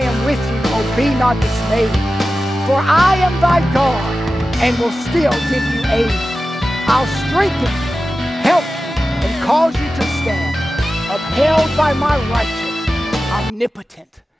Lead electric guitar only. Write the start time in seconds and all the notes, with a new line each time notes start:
5.32 A5
5.84 G5
6.09 E5
6.36 D5
6.63 B4
6.89 A4
7.15 G4
7.41 E4
7.68 D4
7.94 E4
10.02 D6
10.29 B5
10.55 G5
10.83 E5
11.85 D5
12.37 E5
12.64 E5
12.89 D5
13.14 A4
13.40 A4